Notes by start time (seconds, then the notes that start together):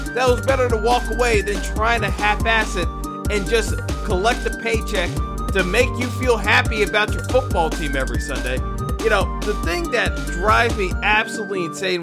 Already playing: D3 G3 A#3 D4 G4 A#4 D5
0.06 D3 G6, closed hi-hat
0.27 G2 G3 F6, kick, closed hi-hat, open hi-hat
0.33 closed hi-hat
0.38 cross-stick, closed hi-hat
0.43 closed hi-hat
0.48 G2 D3 D#6, kick, snare, clap, closed hi-hat
0.70 G1 A#3 F6, kick, closed hi-hat
0.91 D3 G6, snare, clap, closed hi-hat
0.98 closed hi-hat
1.05 closed hi-hat
1.12 D4, closed hi-hat
1.19 closed hi-hat
1.26 closed hi-hat
1.34 G1 D3 A6, kick, closed hi-hat
1.41 closed hi-hat
1.48 closed hi-hat
1.55 D5 G6, snare, clap, closed hi-hat
1.66 A1, closed hi-hat
1.76 G1 D2 A#2 D3 G3 D6, kick, closed hi-hat
1.97 D3 G3 D#6, closed hi-hat
2.08 G1, kick, cross-stick, closed hi-hat
2.19 D3 D6, snare, clap, closed hi-hat
2.40 G1 A#3 C6, kick, closed hi-hat
2.61 D3 D6, snare, clap, closed hi-hat
2.82 G1 D4, kick, closed hi-hat
3.04 D3 D#6, closed hi-hat
3.25 G1 D5 F6, kick, closed hi-hat
3.36 snare
3.46 D3 G6, closed hi-hat
3.68 G2 G3 F6, kick, open hi-hat
3.78 cross-stick
3.89 G1 D3 D#6, kick, snare, clap, closed hi-hat
4.10 G1 A#3 F6, kick, closed hi-hat
4.31 D3 G6, snare, clap, closed hi-hat
4.37 closed hi-hat
4.42 closed hi-hat
4.47 closed hi-hat
4.53 D4, closed hi-hat
4.74 G1 D3 D6, kick, closed hi-hat
4.81 closed hi-hat
4.88 closed hi-hat
4.95 D5, snare, clap, closed hi-hat
5.06 D3, snare
5.17 G1 D2 A#2 D3 G3 D6, kick, closed hi-hat
5.38 G3 D#6, closed hi-hat
5.48 G1, kick, cross-stick, closed hi-hat
5.59 D3 D6, snare, clap, closed hi-hat
5.80 G2 A#3 C6, kick, closed hi-hat
6.02 D3 D6, snare, clap, closed hi-hat
6.23 G1 D4, kick, closed hi-hat
6.44 G2 D3 D#6, closed hi-hat
6.65 G1 D5 F6, kick, closed hi-hat
6.76 snare
6.87 D3 G6, closed hi-hat
7.08 G2 G3 F6, kick, closed hi-hat, open hi-hat
7.13 closed hi-hat
7.19 cross-stick, closed hi-hat
7.24 closed hi-hat
7.29 G2 D3 D#6, kick, snare, clap, closed hi-hat
7.51 G1 A#3 F6, kick, closed hi-hat
7.72 D3 G6, snare, clap, closed hi-hat
7.79 closed hi-hat
7.86 closed hi-hat
7.93 D4, closed hi-hat
8.00 closed hi-hat
8.07 closed hi-hat
8.14 G1 D3 A6, kick, closed hi-hat
8.22 closed hi-hat
8.29 closed hi-hat
8.36 D5 G6, snare, clap, closed hi-hat
8.46 A1, closed hi-hat
8.57 G1 D2 A#2 D3 G3 G4 A#4 D5 D6, kick, closed hi-hat
8.78 D3 G3 D#6, closed hi-hat
8.89 G1, kick, cross-stick, closed hi-hat
9.00 D3 D6, snare, clap, closed hi-hat
9.21 G1 A#3 C6, kick, closed hi-hat
9.42 D3 D6, snare, clap, closed hi-hat
9.63 G1 D4, kick, closed hi-hat
9.85 D3 D#6, closed hi-hat
10.06 G1 D5 F6, kick, closed hi-hat
10.17 snare
10.27 D3 G6, closed hi-hat
10.48 G2 G3 F6, kick, open hi-hat
10.59 cross-stick
10.70 G1 D3 D#6, kick, snare, clap, closed hi-hat
10.91 G1 A#3 F6, kick, closed hi-hat
11.12 D3 G6
11.34 D4
11.55 D3 D6
11.76 D5